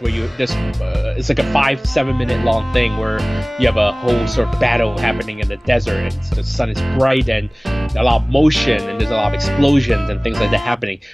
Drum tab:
CC |x---------------|----------------|----------------|
HH |--xxx-xxx-xxx-xx|x-xxx-xxx-xxx-xx|x-xxx-xxx-xxx-xx|
SD |----r-------r---|----r-------r---|----r-------r---|
BD |o---o---o---o---|o---o---o---o---|o---o---o---o---|